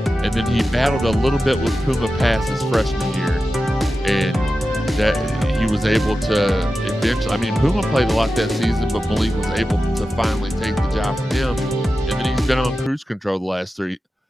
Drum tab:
HH |xxxxxxxxxxxxxxxx|xxxxxxxxxxxxxxxx|xxxxxxxxxxxxxxxx|xxxxxxxxxxxxxxxx|
SD |----o-------o---|----o-o-----o---|----o-------o---|----o-o-----oooo|
BD |o---o---o---o---|o---o---o--oo---|o---o---o---o---|o---o---o--oo---|

HH |xxxxxxxxxxxxxxxx|xxxxxxxxxxxxxxxx|
SD |----o-------o---|----o-o-----o---|
BD |o---o---o---o---|o---o---o--oo---|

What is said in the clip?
and then he mm-hmm. battled a little bit with Puma Pass his freshman year, and that yep. he was able to eventually. I mean, Puma played a lot that season, but Malik was able to finally take the job from him, and then he's been on cruise control the last three